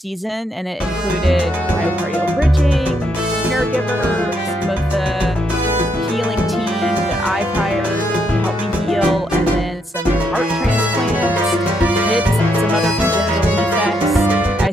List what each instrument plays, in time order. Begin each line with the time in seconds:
0.80 upright bass A1, grand piano E3 E4 E5, horn section G#3 E4 G#4, high bongo, high conga, high timbale, maracas
0.95 grand piano G#3 G#4 A4, high conga
1.10 high bongo, high conga, high timbale, low timbale, maracas
1.24 upright bass E2, grand piano E3 E4 E5, maracas
1.39 horn section F#3 C#4 F#4, grand piano G#3 G#4 A4, high bongo, high conga, high timbale, maracas
1.54 grand piano G#3 G#4 A4, high conga, high timbale, maracas
1.69 upright bass G2, high bongo, low bongo, high conga, high timbale, low timbale, maracas
1.83 grand piano F3 F4 F5, maracas
1.98 horn section F3 D4 F4, high bongo, high conga, high timbale, maracas
2.13 grand piano F3 F4 F5, high conga, maracas
2.27 horn section D3 B3 D4, high bongo, high conga, high timbale, low timbale, maracas
2.42 upright bass D2, grand piano B3 B4 D5, high bongo, high conga, low conga, high timbale, maracas
2.57 grand piano B3 B4 D5, high bongo, high conga, maracas
2.71 upright bass B1, grand piano B3 B4 D5, high bongo, high conga, high timbale, maracas
2.86 upright bass A1, high bongo, low bongo, high conga, high timbale, low timbale, maracas
3.00 grand piano E3 E4 E5, high bongo, high conga, maracas
3.15 grand piano E3 E4 E5, horn section A3 E4 A4, high bongo, high timbale, maracas
3.29 grand piano G#3 G#4 A4, high conga, maracas
3.44 high bongo, high conga, high timbale, low timbale, maracas
3.58 upright bass A2, grand piano E3 E4 E5, maracas
3.73 grand piano G#3 G#4 A4, horn section G#3 E4 G#4, high bongo, high conga, high timbale, maracas
3.88 grand piano G#3 G#4 A4, high conga, high timbale, maracas
4.02 upright bass G2, high bongo, low bongo, high conga, high timbale, low timbale, maracas
4.17 grand piano F3 F4 F5, high conga, maracas
4.32 horn section G3 D4 G4, high bongo, high conga, high timbale, maracas
4.47 grand piano F3 F4 F5, high conga
4.62 horn section F3 D4 F4, high bongo, high conga, high timbale, low timbale, maracas
4.76 upright bass D2, grand piano B3 B4 D5, high bongo, high conga, low conga, high timbale, maracas
4.90 grand piano B3 B4 D5, high bongo, high conga, maracas
5.06 upright bass B1, grand piano B3 B4 D5, high bongo, high conga, high timbale, maracas
5.20 upright bass A1, high bongo, low bongo, high conga, high timbale, low timbale, maracas
5.35 grand piano E3 E4 E5, high bongo, high conga, maracas
5.49 grand piano E3 E4 E5, horn section B3 G#4 B4, high bongo, high timbale, maracas
5.64 grand piano G#3 G#4 A4, high conga, maracas
5.79 high bongo, high conga, high timbale, low timbale, maracas
5.94 upright bass A2, grand piano E3 E4 E5, maracas
6.08 grand piano G#3 G#4 A4, horn section A3 E4 A4, high bongo, high conga, high timbale, maracas
6.23 grand piano G#3 G#4 A4, high conga, high timbale, maracas
6.37 upright bass G2, high bongo, low bongo, high conga, high timbale, low timbale, maracas
6.52 grand piano F3 F4 F5, maracas
6.67 horn section G3 D4 G4, high bongo, high conga, high timbale, maracas
6.81 grand piano F3 F4 F5, high conga
6.96 high bongo, high conga, high timbale, low timbale, maracas
7.11 upright bass G2, grand piano B3 B4 D5, high bongo, high conga, low conga, high timbale, maracas
7.26 horn section F3 D4 F4, grand piano B3 B4 D5, high bongo, high conga, low conga, maracas
7.40 grand piano B3 B4 D5, high bongo, high conga, high timbale, maracas
7.55 upright bass A2, high bongo, low bongo, high conga, high timbale, low timbale, maracas
7.70 grand piano E3 E4 E5, high bongo, high conga, maracas
7.84 grand piano E3 E4 E5, horn section G#3 E4 G#4, high bongo, high conga, high timbale, maracas
8.00 grand piano G#3 G#4 A4, high conga, maracas
8.14 high bongo, high conga, high timbale, low timbale, maracas
8.29 upright bass A2, grand piano E3 E4 E5, maracas
8.44 horn section F#3 C#4 F#4, grand piano G#3 G#4 A4, high bongo, high conga, high timbale, maracas
8.58 grand piano G#3 G#4 A4, high conga, high timbale, maracas
8.73 upright bass G2, horn section E3 C#4 E4, high bongo, low bongo, high conga, high timbale, low timbale, maracas
8.87 horn section D3 B3 D4, grand piano F3 F4 F5, maracas
9.00 upright bass G1, horn section G3 D4 F4 G4, grand piano F4 G4 B4, high bongo, high conga, high timbale, maracas
9.30 upright bass G1, horn section G3 D4 F4 G4, grand piano F4 G4 B4, high bongo, high conga, high timbale, maracas
9.46 upright bass G1, horn section G3 D4 F4 G4, grand piano F4 G4 B4, high bongo, high conga, high timbale, maracas
9.94 trumpet section B4
10.05 upright bass G1, horn section G3 D4 F4 G4, trumpet section E4 G#4 C#5, grand piano F4 G4 B4, high bongo, high conga, high timbale, maracas
10.20 grand piano E3 E4 E5, cowbell, low agogo, maracas
10.35 grand piano E3 E4 E5, saxophone section E3, trumpet section C#5 E5 G#5, high conga, low agogo, maracas
10.49 cowbell, high conga, low timbale, low agogo, maracas
10.64 upright bass A2, saxophone section E3, grand piano G#3 G#4 A4, trumpet section G#4 C#5 E5, cowbell, maracas
10.79 cowbell, high conga, low agogo, maracas
10.93 grand piano E3 E4 E5, saxophone section G#3, trumpet section C#5, high conga, low agogo, maracas
11.08 upright bass G2, grand piano G#3 G#4 A4, trumpet section E4 G#4 C#5, cowbell, high conga, low timbale, maracas
11.22 grand piano F3 F4 F5, cowbell, high conga, low agogo, maracas
11.36 saxophone section F3, trumpet section F4 B4, cowbell, high conga, low agogo, maracas
11.40 trumpet section D5
11.52 grand piano F3 F4 F5, trumpet section F4 C#5, high conga, maracas
11.66 saxophone section G3, grand piano B3 B4 D5, cowbell, high conga, low timbale, low agogo, maracas
11.80 upright bass G2, grand piano F3 F4 F5, trumpet section F4 B4 D5, high conga, low conga, low agogo, maracas
11.95 saxophone section F3, cowbell, high conga, low agogo, maracas
12.10 grand piano B3 B4 D5, high conga
12.25 upright bass A2, trumpet section B4, cowbell, high conga, low timbale, low agogo, maracas
12.38 grand piano E3 E4 E5, saxophone section F3, trumpet section E4 G#4 C#5, high conga, maracas
12.54 grand piano E3 E4 E5, cowbell, high conga, low agogo, maracas
12.69 grand piano E3 E4 E5, saxophone section E3, trumpet section C#5 E5 G#5, low agogo, maracas
12.83 cowbell, high conga, low timbale, low agogo, maracas
12.98 upright bass E2, saxophone section E3, grand piano G#3 G#4 A4, trumpet section G#4 C#5 E5, cowbell, maracas
13.13 cowbell, high conga, low agogo, maracas
13.27 grand piano E3 E4 E5, saxophone section G#3, trumpet section C#5, high conga, low agogo, maracas
13.42 upright bass G2, grand piano G#3 G#4 A4, trumpet section E4 G#4 C#5, cowbell, high conga, low timbale, maracas
13.57 grand piano F3 F4 F5, cowbell, low agogo, maracas
13.70 saxophone section F3, trumpet section F4 B4 D5, cowbell, high conga, low agogo, maracas
13.85 grand piano F3 F4 F5, trumpet section F4 C#5, high conga
14.01 saxophone section G3, grand piano B3 B4 D5, cowbell, high conga, high timbale, low agogo, maracas
14.15 upright bass G2, grand piano F3 F4 F5, trumpet section F4 B4 D5, high conga, low conga, high timbale, low agogo, maracas
14.29 saxophone section F3, cowbell, high conga, low agogo, maracas
14.44 upright bass G2, grand piano B3 B4 D5, high conga, maracas
14.59 upright bass A2, trumpet section B4, cowbell, high conga, low timbale, low agogo, maracas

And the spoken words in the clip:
season, and it included myocardial bridging, caregiver, some of the healing team that I've hired to help me heal, and then some heart transplants. It's some other congenital defects. I